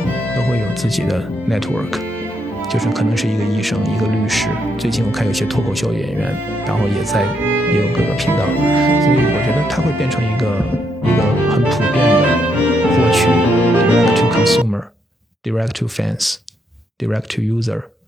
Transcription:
<<
  \new Staff \with { instrumentName = "Viola" } { \time 2/4 \key f \major \tempo 4 = 99 c''4 c''8 d''8 | a2~ | a4 g4 | a4 g4 |
a4 e8 r8 | f2 | d4 e4 | f8 f8 g4 |
a4. r8 | \key d \minor f'16 a'16 g'8 a'16 c''16 d''8 | c''8 bes'8 a'4 | f'8 g'16 bes'16 a'8 bes'8 | }
  \new Staff \with { instrumentName = "Violin" } { \time 2/4 \key f \major e''4. r8 | c''8 a'4. | g'4 e'4 | f'4 g'4 |
a'4. r8 | f''4 d''4 | b'8 d''8 e''4 | f''8 f''8 e''4 |
f''4. r8 | \key d \minor a16 c'16 bes8 d'16 e'16 f'8 | e'8 d'8 c'4 | bes8 bes16 d'16 c'8 d'8 | }
  \new Staff \with { instrumentName = "Cello" } { \time 2/4 \key f \major g4. d'8 | c'4 f'8. d'16 | e'8 d'8 c'8 bes16 g16 | a4 e'8 d'16 bes16 |
c'4. r8 | f'8. a'16 g'8 a'16 bes'16 | gis'4 g'8 e'16 c'16 | d'4 g'16 f'16 e'8 |
f'4. r8 | \key d \minor f,16 a,16 g,8 a,16 c16 d8 | c8 bes,8 a,4 | f4 e4 | }
  \new Staff \with { instrumentName = "Grand piano" } { \time 2/4 \key f \major c,16 g16 g'16 g16 f16 g16 g'16 g16 | f,8 <a f' c''>8 <a f' c''>8 <a f' c''>8 | g,8 <bes e' bes'>8 <bes e' bes'>8 <bes e' bes'>8 | f,8 <c' f' a'>8 bes,,8 <bes d' g'>8 |
c,8 <a f' c''>8 c,8 <g e' c''>8 | a,,8 <a f' c''>8 bes,,8 <g d' d''>8 | b,,8 <f d' b'>8 c,8 <g e' bes'>8 | d,8 <f f' a'>8 c,8 <g c' c''>8 |
f,8 <a c' c''>8 <a c' c''>8 <a c' c''>8 | \key d \minor d,16 a'16 f'16 a16 d''16 a'16 f'16 a16 | e,16 c''16 g'16 c'16 f,16 c''16 f'16 c'16 | bes,16 bes'16 f'16 bes16 g,16 bes'16 e'16 bes16 | }
>>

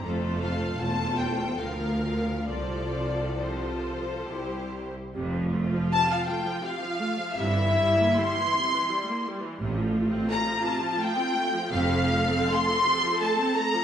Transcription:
<<
  \new Staff \with { instrumentName = "Violin section" } { \time 3/4 \key f \major \tempo 4 = 80 r8 f''8 a''8 g''8 f''4 | d''4 c''4. r8 | r4 a''16 f''16 g''8 f''4 | e''4 c'''4. r8 |
r4 bes''8 a''8 g''4 | f''4 c'''4 a''8 bes''8 | }
  \new Staff \with { instrumentName = "Violin section" } { \time 3/4 \key f \major <a' c''>4 <a' c''>4 bes'4 | <a' c''>4 <a' c''>4 <g' c''>8 r8 | r4 a''16 f''16 g''8 f''4 | e''4 c'''4. r8 |
r4 bes''8 a''8 g''4 | f''4 c'''4 a''8 bes''8 | }
  \new Staff \with { instrumentName = "Viola section" } { \clef bass \time 3/4 \key f \major << { f'4 f'4 f'4 | f'4 f'4 e'8 r8 | f'2. | e'2. |
f'2. | a'2. | } \\ { a4 a4 f4 | f4 f4 g8. r16 | c16 f16 a16 f16 c16 f16 a16 f16 c16 f16 a16 f16 | c16 e16 g16 bes16 g16 e16 c16 e16 g16 bes16 g16 e16 |
c16 f16 a16 c'16 a16 f16 c16 f16 a16 c'16 a16 f16 | c16 f16 a16 c'16 a16 f16 c16 f16 a16 c'16 a16 f16 | } >> }
  \new Staff \with { instrumentName = "Cello section" } { \clef bass \time 3/4 \key f \major f,4 e,4 d,4 | c,2 c,8 r8 | f,4 r2 | g,4 r2 |
a,4 r2 | f,4 r2 | }
  \new Staff \with { instrumentName = "Double bass section" } { \clef bass \time 3/4 \key f \major f,,4 e,,4 d,4 | c,2 c,8 r8 | f,,4 r2 | g,,4 r2 |
a,,4 r2 | f,,4 r2 | }
>>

